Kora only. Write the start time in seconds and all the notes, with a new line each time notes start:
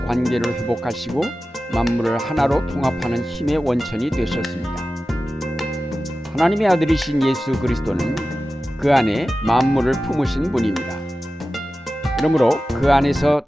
Already playing: F4
0.26 C5
0.44 C5
1.22 F5
1.54 C5
1.73 C5
2.06 D#4
2.19 C5
2.51 F4
2.83 C5
3.02 C5
3.80 F5
4.13 C5
4.31 C5
4.64 D#4
4.77 C5
5.09 F4
5.42 C5
5.61 C5
6.38 F5
6.71 C5
6.89 C5
7.22 D#4
7.35 C5
7.67 F4
7.99 C5
8.18 C5
8.96 F5
9.28 D#5
9.47 G4
9.60 C5
9.79 G4
9.93 F4
10.25 F4
10.57 C5
10.76 C5
11.54 F5
11.86 C5
12.05 G4
12.37 D#4
12.51 C5
12.83 F4
13.16 C5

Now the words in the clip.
관계를 회복하시고 만물을 하나로 통합하는 힘의 원천이 되셨습니다. 하나님의 아들이신 예수 그리스도는 그 안에 만물을 품으신 분입니다. 그러므로 그 안에서